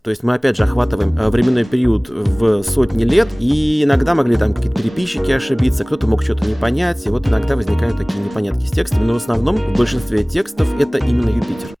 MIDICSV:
0, 0, Header, 1, 6, 480
1, 0, Start_track
1, 0, Key_signature, 6, "major"
1, 0, Tempo, 833333
1, 340, Time_signature, 4, 2, 24, 8
1, 6766, End_track
2, 0, Start_track
2, 0, Title_t, "Clean electric guitar"
2, 0, Program_c, 0, 27
2, 4175, Note_on_c, 0, 61, 112
2, 4178, Note_on_c, 0, 70, 122
2, 4179, Note_on_c, 0, 63, 87
2, 4304, Note_off_c, 0, 61, 0
2, 4305, Note_off_c, 0, 63, 0
2, 4306, Note_off_c, 0, 70, 0
2, 4416, Note_on_c, 0, 61, 81
2, 4420, Note_on_c, 0, 70, 89
2, 4421, Note_on_c, 0, 63, 68
2, 4785, Note_off_c, 0, 61, 0
2, 4786, Note_off_c, 0, 63, 0
2, 4787, Note_off_c, 0, 70, 0
2, 5135, Note_on_c, 0, 63, 82
2, 5140, Note_on_c, 0, 68, 68
2, 5140, Note_on_c, 0, 70, 93
2, 5321, Note_off_c, 0, 63, 0
2, 5322, Note_off_c, 0, 68, 0
2, 5323, Note_off_c, 0, 70, 0
2, 5504, Note_on_c, 0, 63, 85
2, 5507, Note_on_c, 0, 70, 95
2, 5508, Note_on_c, 0, 68, 70
2, 5682, Note_off_c, 0, 63, 0
2, 5683, Note_off_c, 0, 68, 0
2, 5684, Note_off_c, 0, 70, 0
2, 6096, Note_on_c, 0, 59, 108
2, 6100, Note_on_c, 0, 63, 85
2, 6100, Note_on_c, 0, 70, 122
2, 6102, Note_on_c, 0, 65, 88
2, 6225, Note_off_c, 0, 59, 0
2, 6226, Note_off_c, 0, 63, 0
2, 6226, Note_off_c, 0, 65, 0
2, 6227, Note_off_c, 0, 70, 0
2, 6338, Note_on_c, 0, 65, 75
2, 6339, Note_on_c, 0, 63, 65
2, 6340, Note_on_c, 0, 70, 88
2, 6342, Note_on_c, 0, 59, 73
2, 6705, Note_off_c, 0, 59, 0
2, 6705, Note_off_c, 0, 63, 0
2, 6706, Note_off_c, 0, 65, 0
2, 6707, Note_off_c, 0, 70, 0
2, 6766, End_track
3, 0, Start_track
3, 0, Title_t, "Synth keys"
3, 0, Program_c, 1, 88
3, 332, Note_on_c, 1, 59, 71
3, 335, Note_on_c, 1, 61, 66
3, 338, Note_on_c, 1, 63, 64
3, 343, Note_on_c, 1, 66, 63
3, 348, Note_on_c, 1, 70, 79
3, 459, Control_c, 1, 64, 127
3, 1250, Note_off_c, 1, 59, 0
3, 1252, Note_off_c, 1, 61, 0
3, 1254, Note_off_c, 1, 63, 0
3, 1256, Note_off_c, 1, 66, 0
3, 1259, Note_off_c, 1, 70, 0
3, 1291, Note_on_c, 1, 56, 67
3, 1296, Note_on_c, 1, 61, 63
3, 1301, Note_on_c, 1, 63, 63
3, 1305, Note_on_c, 1, 66, 61
3, 1308, Control_c, 1, 64, 0
3, 1309, Note_on_c, 1, 70, 75
3, 1423, Control_c, 1, 64, 127
3, 2210, Note_off_c, 1, 56, 0
3, 2213, Note_off_c, 1, 61, 0
3, 2215, Note_off_c, 1, 63, 0
3, 2217, Note_off_c, 1, 66, 0
3, 2219, Note_off_c, 1, 70, 0
3, 2251, Note_on_c, 1, 56, 74
3, 2257, Note_on_c, 1, 59, 69
3, 2260, Note_on_c, 1, 63, 68
3, 2265, Note_on_c, 1, 65, 69
3, 2267, Control_c, 1, 64, 0
3, 2268, Note_on_c, 1, 70, 81
3, 2375, Control_c, 1, 64, 127
3, 2930, Note_off_c, 1, 56, 0
3, 2933, Note_off_c, 1, 59, 0
3, 2935, Note_off_c, 1, 63, 0
3, 2937, Note_off_c, 1, 65, 0
3, 2939, Note_off_c, 1, 70, 0
3, 2970, Note_on_c, 1, 56, 88
3, 2974, Note_on_c, 1, 61, 81
3, 2979, Note_on_c, 1, 63, 83
3, 2983, Note_on_c, 1, 66, 83
3, 2987, Note_on_c, 1, 70, 100
3, 2988, Control_c, 1, 64, 0
3, 3080, Control_c, 1, 64, 127
3, 4130, Note_off_c, 1, 56, 0
3, 4132, Note_off_c, 1, 61, 0
3, 4134, Note_off_c, 1, 63, 0
3, 4136, Note_off_c, 1, 66, 0
3, 4138, Note_off_c, 1, 70, 0
3, 4170, Note_on_c, 1, 59, 75
3, 4175, Note_on_c, 1, 61, 67
3, 4180, Note_on_c, 1, 63, 67
3, 4184, Note_on_c, 1, 66, 70
3, 4188, Control_c, 1, 64, 0
3, 4188, Note_on_c, 1, 70, 82
3, 4280, Control_c, 1, 64, 127
3, 5090, Note_off_c, 1, 59, 0
3, 5092, Note_off_c, 1, 61, 0
3, 5094, Note_off_c, 1, 63, 0
3, 5097, Note_off_c, 1, 66, 0
3, 5099, Note_off_c, 1, 70, 0
3, 5131, Note_on_c, 1, 56, 73
3, 5136, Note_on_c, 1, 61, 68
3, 5138, Note_on_c, 1, 63, 66
3, 5144, Note_on_c, 1, 66, 64
3, 5147, Note_on_c, 1, 70, 81
3, 5149, Control_c, 1, 64, 0
3, 5241, Control_c, 1, 64, 127
3, 6050, Note_off_c, 1, 56, 0
3, 6053, Note_off_c, 1, 61, 0
3, 6054, Note_off_c, 1, 63, 0
3, 6057, Note_off_c, 1, 66, 0
3, 6058, Note_off_c, 1, 70, 0
3, 6087, Note_on_c, 1, 56, 77
3, 6092, Note_on_c, 1, 59, 69
3, 6097, Note_on_c, 1, 63, 69
3, 6103, Note_on_c, 1, 65, 69
3, 6105, Note_on_c, 1, 70, 84
3, 6106, Control_c, 1, 64, 0
3, 6197, Control_c, 1, 64, 127
3, 6766, Note_off_c, 1, 56, 0
3, 6766, Note_off_c, 1, 59, 0
3, 6766, Note_off_c, 1, 63, 0
3, 6766, Note_off_c, 1, 65, 0
3, 6766, Note_off_c, 1, 70, 0
3, 6766, End_track
4, 0, Start_track
4, 0, Title_t, "FM bass"
4, 0, Program_c, 2, 39
4, 340, Note_on_c, 2, 35, 91
4, 537, Note_off_c, 2, 35, 0
4, 580, Note_on_c, 2, 39, 96
4, 682, Note_off_c, 2, 39, 0
4, 707, Note_on_c, 2, 30, 86
4, 799, Note_off_c, 2, 30, 0
4, 1061, Note_on_c, 2, 35, 77
4, 1163, Note_off_c, 2, 35, 0
4, 1540, Note_on_c, 2, 30, 96
4, 1642, Note_off_c, 2, 30, 0
4, 1668, Note_on_c, 2, 30, 90
4, 1986, Note_off_c, 2, 30, 0
4, 2021, Note_on_c, 2, 27, 88
4, 2123, Note_off_c, 2, 27, 0
4, 2500, Note_on_c, 2, 37, 101
4, 2602, Note_off_c, 2, 37, 0
4, 2626, Note_on_c, 2, 35, 87
4, 2718, Note_off_c, 2, 35, 0
4, 2978, Note_on_c, 2, 30, 83
4, 3081, Note_off_c, 2, 30, 0
4, 3220, Note_on_c, 2, 37, 99
4, 3323, Note_off_c, 2, 37, 0
4, 3460, Note_on_c, 2, 37, 89
4, 4028, Note_off_c, 2, 37, 0
4, 4067, Note_on_c, 2, 30, 93
4, 4159, Note_off_c, 2, 30, 0
4, 4181, Note_on_c, 2, 35, 92
4, 4377, Note_off_c, 2, 35, 0
4, 4421, Note_on_c, 2, 39, 102
4, 4523, Note_off_c, 2, 39, 0
4, 4546, Note_on_c, 2, 30, 86
4, 4638, Note_off_c, 2, 30, 0
4, 4900, Note_on_c, 2, 35, 82
4, 5003, Note_off_c, 2, 35, 0
4, 5381, Note_on_c, 2, 30, 97
4, 5483, Note_off_c, 2, 30, 0
4, 5507, Note_on_c, 2, 30, 93
4, 5825, Note_off_c, 2, 30, 0
4, 5858, Note_on_c, 2, 27, 93
4, 5962, Note_off_c, 2, 27, 0
4, 6340, Note_on_c, 2, 37, 102
4, 6442, Note_off_c, 2, 37, 0
4, 6466, Note_on_c, 2, 35, 88
4, 6558, Note_off_c, 2, 35, 0
4, 6766, End_track
5, 0, Start_track
5, 0, Title_t, "Muted clean electric guitar strokes"
5, 5858, Note_on_c, 9, 29, 31
5, 5915, Note_off_c, 9, 29, 0
5, 6766, End_track
6, 0, Start_track
6, 0, Title_t, "Drums"
6, 340, Note_on_c, 9, 36, 106
6, 340, Note_on_c, 9, 42, 88
6, 398, Note_off_c, 9, 36, 0
6, 398, Note_off_c, 9, 42, 0
6, 466, Note_on_c, 9, 42, 53
6, 523, Note_off_c, 9, 42, 0
6, 577, Note_on_c, 9, 42, 73
6, 635, Note_off_c, 9, 42, 0
6, 707, Note_on_c, 9, 42, 54
6, 764, Note_off_c, 9, 42, 0
6, 819, Note_on_c, 9, 38, 100
6, 819, Note_on_c, 9, 42, 82
6, 877, Note_off_c, 9, 38, 0
6, 877, Note_off_c, 9, 42, 0
6, 944, Note_on_c, 9, 42, 53
6, 1001, Note_off_c, 9, 42, 0
6, 1187, Note_on_c, 9, 42, 53
6, 1245, Note_off_c, 9, 42, 0
6, 1299, Note_on_c, 9, 42, 90
6, 1301, Note_on_c, 9, 36, 106
6, 1356, Note_off_c, 9, 42, 0
6, 1359, Note_off_c, 9, 36, 0
6, 1427, Note_on_c, 9, 42, 54
6, 1485, Note_off_c, 9, 42, 0
6, 1544, Note_on_c, 9, 42, 67
6, 1602, Note_off_c, 9, 42, 0
6, 1671, Note_on_c, 9, 42, 48
6, 1728, Note_off_c, 9, 42, 0
6, 1782, Note_on_c, 9, 38, 97
6, 1785, Note_on_c, 9, 42, 90
6, 1839, Note_off_c, 9, 38, 0
6, 1842, Note_off_c, 9, 42, 0
6, 1907, Note_on_c, 9, 42, 50
6, 1964, Note_off_c, 9, 42, 0
6, 2019, Note_on_c, 9, 42, 76
6, 2076, Note_off_c, 9, 42, 0
6, 2153, Note_on_c, 9, 42, 53
6, 2210, Note_off_c, 9, 42, 0
6, 2261, Note_on_c, 9, 36, 113
6, 2263, Note_on_c, 9, 42, 88
6, 2318, Note_off_c, 9, 36, 0
6, 2320, Note_off_c, 9, 42, 0
6, 2390, Note_on_c, 9, 42, 51
6, 2448, Note_off_c, 9, 42, 0
6, 2502, Note_on_c, 9, 42, 65
6, 2559, Note_off_c, 9, 42, 0
6, 2629, Note_on_c, 9, 42, 51
6, 2687, Note_off_c, 9, 42, 0
6, 2740, Note_on_c, 9, 38, 124
6, 2742, Note_on_c, 9, 42, 85
6, 2798, Note_off_c, 9, 38, 0
6, 2799, Note_off_c, 9, 42, 0
6, 2869, Note_on_c, 9, 42, 56
6, 2927, Note_off_c, 9, 42, 0
6, 2983, Note_on_c, 9, 42, 51
6, 3040, Note_off_c, 9, 42, 0
6, 3106, Note_on_c, 9, 42, 55
6, 3164, Note_off_c, 9, 42, 0
6, 3218, Note_on_c, 9, 42, 91
6, 3221, Note_on_c, 9, 36, 119
6, 3276, Note_off_c, 9, 42, 0
6, 3278, Note_off_c, 9, 36, 0
6, 3347, Note_on_c, 9, 42, 47
6, 3405, Note_off_c, 9, 42, 0
6, 3461, Note_on_c, 9, 42, 79
6, 3518, Note_off_c, 9, 42, 0
6, 3587, Note_on_c, 9, 42, 52
6, 3644, Note_off_c, 9, 42, 0
6, 3697, Note_on_c, 9, 38, 124
6, 3701, Note_on_c, 9, 42, 94
6, 3755, Note_off_c, 9, 38, 0
6, 3759, Note_off_c, 9, 42, 0
6, 3830, Note_on_c, 9, 42, 50
6, 3888, Note_off_c, 9, 42, 0
6, 3938, Note_on_c, 9, 42, 77
6, 3995, Note_off_c, 9, 42, 0
6, 4066, Note_on_c, 9, 42, 53
6, 4124, Note_off_c, 9, 42, 0
6, 4180, Note_on_c, 9, 36, 114
6, 4181, Note_on_c, 9, 42, 98
6, 4238, Note_off_c, 9, 36, 0
6, 4238, Note_off_c, 9, 42, 0
6, 4309, Note_on_c, 9, 42, 56
6, 4367, Note_off_c, 9, 42, 0
6, 4418, Note_on_c, 9, 42, 74
6, 4475, Note_off_c, 9, 42, 0
6, 4547, Note_on_c, 9, 42, 54
6, 4604, Note_off_c, 9, 42, 0
6, 4659, Note_on_c, 9, 38, 118
6, 4660, Note_on_c, 9, 42, 100
6, 4717, Note_off_c, 9, 38, 0
6, 4717, Note_off_c, 9, 42, 0
6, 4785, Note_on_c, 9, 42, 60
6, 4843, Note_off_c, 9, 42, 0
6, 5026, Note_on_c, 9, 36, 57
6, 5027, Note_on_c, 9, 42, 53
6, 5084, Note_off_c, 9, 36, 0
6, 5085, Note_off_c, 9, 42, 0
6, 5137, Note_on_c, 9, 42, 93
6, 5140, Note_on_c, 9, 36, 109
6, 5195, Note_off_c, 9, 42, 0
6, 5198, Note_off_c, 9, 36, 0
6, 5263, Note_on_c, 9, 42, 51
6, 5321, Note_off_c, 9, 42, 0
6, 5377, Note_on_c, 9, 42, 74
6, 5434, Note_off_c, 9, 42, 0
6, 5509, Note_on_c, 9, 42, 53
6, 5566, Note_off_c, 9, 42, 0
6, 5616, Note_on_c, 9, 38, 117
6, 5618, Note_on_c, 9, 42, 103
6, 5673, Note_off_c, 9, 38, 0
6, 5675, Note_off_c, 9, 42, 0
6, 5748, Note_on_c, 9, 42, 57
6, 5805, Note_off_c, 9, 42, 0
6, 5859, Note_on_c, 9, 42, 82
6, 5917, Note_off_c, 9, 42, 0
6, 5985, Note_on_c, 9, 42, 55
6, 6043, Note_off_c, 9, 42, 0
6, 6096, Note_on_c, 9, 42, 101
6, 6100, Note_on_c, 9, 36, 114
6, 6154, Note_off_c, 9, 42, 0
6, 6157, Note_off_c, 9, 36, 0
6, 6225, Note_on_c, 9, 42, 57
6, 6283, Note_off_c, 9, 42, 0
6, 6339, Note_on_c, 9, 42, 69
6, 6397, Note_off_c, 9, 42, 0
6, 6463, Note_on_c, 9, 42, 52
6, 6520, Note_off_c, 9, 42, 0
6, 6577, Note_on_c, 9, 38, 122
6, 6578, Note_on_c, 9, 42, 89
6, 6634, Note_off_c, 9, 38, 0
6, 6635, Note_off_c, 9, 42, 0
6, 6709, Note_on_c, 9, 42, 60
6, 6766, Note_off_c, 9, 42, 0
6, 6766, End_track
0, 0, End_of_file